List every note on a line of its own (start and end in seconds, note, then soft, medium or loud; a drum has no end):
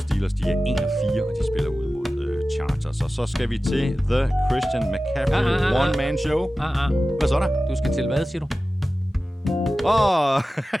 0.11 0.73 G1 loud
0.11 cajon bass loud
0.42 0.83 D3 medium
0.42 0.83 G3 medium
0.42 0.84 C4 soft
0.42 0.84 F4 medium
0.42 0.74 D#5 loud
0.42 cajon bass medium
0.46 0.85 A4 medium
0.75 1.37 A1 loud
0.75 0.95 D5 loud
0.75 cajon slap loud
0.97 1.19 C5 loud
1.08 cajon bass medium
1.19 1.41 A#4 medium
1.28 cajon slap soft
1.40 1.89 A#1 medium
1.40 1.60 A4 loud
1.40 cajon slap soft
1.59 1.81 G4 medium
1.59 cajon bass medium
1.72 cajon slap soft
1.83 2.27 F4 medium
1.92 muted upright bass stroke soft
2.04 2.66 D2 medium
2.04 cajon slap loud
2.27 2.57 A4 medium
2.36 cajon slap soft
2.69 3.30 A1 medium
2.69 cajon bass loud
2.90 cajon slap soft
3.00 cajon bass loud
3.34 3.95 G1 medium
3.34 cajon slap loud
3.64 3.89 C#3 medium
3.64 3.90 F#3 medium
3.64 3.90 B3 medium
3.64 3.91 E4 medium
3.64 cajon bass medium
3.68 3.92 A4 medium
3.85 cajon slap soft
3.99 4.47 F#1 loud
3.99 cajon slap soft
4.30 4.64 F#5 loud
4.30 cajon slap soft
4.50 muted upright bass stroke soft
4.50 cajon bass medium
4.63 5.24 B1 medium
4.63 4.73 E5 loud
4.63 cajon slap loud
4.81 5.06 D#5 loud
4.81 cajon bass medium
4.94 cajon slap soft
5.05 5.28 C#5 medium
5.26 5.92 G#1 loud
5.26 5.49 A#4 loud
5.26 cajon bass loud
5.49 5.71 G#4 medium
5.58 cajon bass medium
5.70 6.14 C5 medium
5.92 6.53 A#1 loud
5.92 cajon slap loud
6.13 6.43 A#4 medium
6.24 cajon bass medium
6.44 cajon slap soft
6.56 7.05 C2 medium
6.56 cajon slap medium
6.75 cajon bass loud
6.86 7.12 D3 medium
6.86 7.12 G3 medium
6.86 7.13 C4 medium
6.86 7.13 F4 medium
6.86 cajon slap soft
6.90 7.14 A#4 medium
6.90 7.08 C5 medium
7.08 7.22 A#4 medium
7.08 muted upright bass stroke medium
7.21 7.82 C2 loud
7.21 7.41 C5 medium
7.21 cajon slap loud
7.42 7.54 D5 loud
7.52 7.87 D#5 loud
7.52 cajon slap soft
7.83 8.46 D2 medium
7.83 8.09 F#3 medium
7.83 8.09 C4 medium
7.83 8.10 D4 medium
7.83 8.10 F4 medium
7.83 8.16 D5 medium
7.83 cajon bass loud
7.87 8.11 A#4 medium
8.06 cajon slap soft
8.16 cajon bass loud
8.50 9.11 F#2 loud
8.50 cajon slap loud
8.82 cajon bass medium
9.01 cajon slap soft
9.14 9.63 F2 loud
9.14 cajon slap soft
9.45 9.70 F#3 medium
9.45 9.71 C4 medium
9.45 9.71 D4 medium
9.45 9.72 F4 medium
9.45 9.65 F5 medium
9.45 cajon bass medium
9.49 9.72 C5 medium
9.66 9.78 G#4 medium
9.66 muted upright bass stroke medium
9.66 cajon bass medium
9.78 10.09 F1 medium
9.78 9.98 A#4 medium
9.78 cajon slap loud
9.97 10.09 C5 medium
9.97 cajon bass loud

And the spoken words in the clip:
Steelers, de er 1-4, og de spiller ud mod uh, Chargers. Og så skal vi til The Christian McCaffrey ah, ah, ah, One-Man Show. Ah, ah. Hvad så der? Du skal til hvad, siger du? Åh, oh.